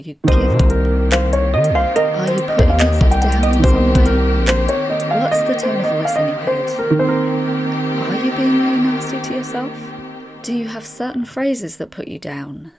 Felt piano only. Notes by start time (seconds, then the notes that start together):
0.24 D#3 C4
0.30 G4 A#4
3.59 D#3 C4
3.65 G4 A#4
6.90 D#3
6.99 C4
7.08 A#4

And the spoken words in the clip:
you give up? Are you putting yourself down in some way? What's the tone of voice in your head? Are you being really nasty to yourself? Do you have certain phrases that put you down